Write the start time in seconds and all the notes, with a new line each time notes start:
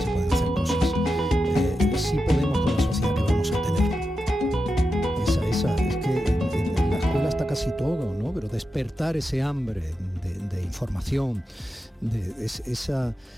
Already playing: B1 B3
0.05 G#4, snare, muted conga, maracas
0.30 E2 B4, kick, snare, low agogo, maracas
0.46 C#4
0.57 E2 C#5, muted conga, high conga
0.69 B3 B4, snare, maracas
0.80 E4, kick, snare, high conga, low agogo, maracas
0.93 E2 G#3 B4
1.06 B3 G#4, snare, low agogo, maracas
1.19 B4
1.31 E2 G#4, muted steel-string acoustic guitar stroke, kick, maracas
1.44 G#4, snare
1.55 B1 C#4, snare, low conga, low agogo, maracas
1.80 G#3 F#4, kick, high conga, maracas
1.92 G#1 B3, snare, low agogo, maracas
2.04 G#4, maracas
2.18 A4
2.29 E2, kick, snare, muted conga, low conga, low agogo, maracas
2.42 C#4 C#5, maracas
2.54 E2 B4, muted conga, high conga, maracas
2.67 B3 C#5, snare
2.78 C#2 E4, kick, snare, high conga, low agogo, maracas
2.91 G#3, maracas
3.02 D#2 A3 B4, low agogo, maracas
3.16 C#5, floor tom
3.28 E2 E4 G#4, kick, closed hi-hat, maracas
3.52 B3 B4, cross-stick, closed hi-hat, low agogo, maracas
3.66 E3, closed hi-hat
3.76 G#3 G#4, kick, closed hi-hat, maracas
3.90 B3 F#4, cross-stick, low agogo
4.02 closed hi-hat, maracas
4.17 A4, closed hi-hat
4.26 G#4, kick, cross-stick, closed hi-hat, low agogo, maracas
4.39 C#4, maracas
4.51 B1 B4, closed hi-hat, maracas
4.66 B3 F#4, closed hi-hat
4.77 E2 E4, kick, cross-stick, closed hi-hat, low agogo, maracas
4.92 G#3 G#4, maracas
5.02 B3 B4, cross-stick, closed hi-hat, low agogo, maracas
5.16 closed hi-hat, maracas
5.27 E2 E4 C#5, kick, closed hi-hat, maracas
5.42 A4
5.52 G#3, cross-stick, closed hi-hat, low agogo
5.66 E3 G#4, closed hi-hat
5.77 G#3 F#4, kick, closed hi-hat, maracas
5.90 B3, cross-stick, low agogo
6.02 G#4, closed hi-hat, maracas
6.15 A4, closed hi-hat
6.26 E2, kick, cross-stick, closed hi-hat, low agogo, maracas
6.40 A3 C#5, maracas
6.50 E2 A4, closed hi-hat, maracas
6.65 B3, closed hi-hat
6.76 E2 E4 G#4, kick, cross-stick, closed hi-hat, low agogo, maracas
6.90 A3 A4, maracas
7.02 E2 E3 E4, kick, crash, low agogo, maracas
7.07 G#4
7.15 E5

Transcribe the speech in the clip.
se pueden hacer cosas. Eh, sí podemos con la sociedad que vamos a tener. Esa, esa, es que en, la escuela está casi todo, ¿no? Pero despertar ese hambre de, información, de esa,